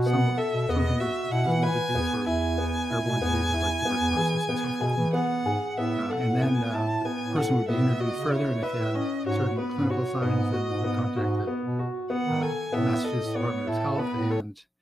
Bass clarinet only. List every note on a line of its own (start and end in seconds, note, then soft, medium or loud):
0.00 0.36 B2 medium
0.53 0.65 B2 medium
0.69 0.93 E2 loud
1.31 1.44 B2 loud
1.47 1.72 E3 medium
1.94 2.07 E2 medium
2.26 2.88 E2 medium
3.05 3.18 B2 medium
3.21 3.84 E2 medium
4.00 4.13 E2 medium
4.16 4.41 E3 medium
4.80 4.93 B2 medium
4.97 5.22 E3 medium
5.45 5.58 G#2 medium
5.77 6.02 A2 medium
6.25 6.50 A2 medium
6.72 7.09 A2 medium
7.20 7.57 A2 medium
7.67 7.92 A2 medium
8.15 8.40 C#3 medium
8.78 9.03 A2 medium
9.26 9.51 G#2 medium
9.74 9.99 G#2 medium
10.22 10.59 G#2 medium
10.69 11.06 G#2 medium
11.16 11.41 G#2 medium
11.63 11.88 B2 medium
12.25 12.50 D#3 medium
12.72 12.97 A2 medium
13.19 13.44 A2 medium
13.66 14.04 A2 medium
14.14 14.40 A2 medium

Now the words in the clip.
some something that we would do for airborne diseases like tuberculosis and so forth. And uh, and then uh, the person would be interviewed further, and if they had certain clinical signs, then we would contact the uh, Massachusetts Department of Health, and